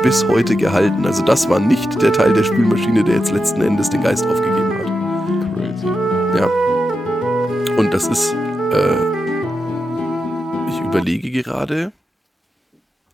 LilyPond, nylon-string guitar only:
\new Staff \with { instrumentName = "Nylon-string guitar" } { \time 4/4 \key a \minor \tempo 4 = 109 << { <g c' e'>8 r16 <g c' e'>8. <g c' e'>8 <b d' g'>8 <b d' g'>16 r16 <b d' g'>16 r16 <b d' g'>16 r16 | <g c' e'>8 <g c' e'>16 <g c'>8. <g c' e'>8 <gis b e'>8 <gis b e'>8 <gis b e'>4 | <g c' e'>8 r16 <g c' e'>8. <g c' e'>8 <fis a dis'>8 <fis a dis'>8 <fis a dis'>8. r16 | <b d' gis'>8 <b d' gis'>16 <b d' gis'>8. <b d' gis'>8. r16 <b d' gis'>8 <b d' gis'>4 |
<b d' a'>8. <b d' a'>8. <b d' a'>16 r16 <b c' g'>16 r16 <b c' g'>16 r16 <b c' g'>4 | } \\ { a,4 e4 e4 b,4 | a,4 e4 e4 b,4 | a,4 e4 b,4 fis,4 | e4 b,4 e4 b,4 |
e4 b,4 e4 e4 | } >> }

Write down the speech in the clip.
bis heute gehalten. Also das war nicht der Teil der Spülmaschine, der jetzt letzten Endes den Geist aufgegeben hat. Crazy. Ja. Und das ist, äh, ich überlege gerade,